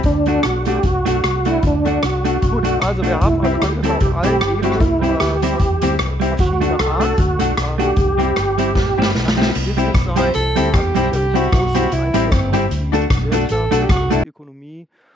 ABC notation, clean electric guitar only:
X:1
M:4/4
L:1/8
Q:"Swing" 1/4=152
K:Clyd
V:1 name="Clean electric guitar"
z [A,DF] z [A,DF] z [A,DF] z [A,DF] | z [A,DF] z [A,DF] z [A,DF] z [A,DF] | z [G,CE] z [G,CE] z [G,CE] z [G,CE] | z [G,CE] z [G,CE] z [G,CE] z [G,CE] |
z [A,DF] z [A,DF] z [A,DF] z [A,DF] | z [G,CE] z [G,CE] z [G,CE] z [G,CE] | z [G,CE] z [G,CE] z [G,CE] z [G,CE] | z [G,CE] z [G,CE] z [G,CE] z [G,CE] |
z [A,DF] z [A,DF] z [A,DF] z [A,DF] |]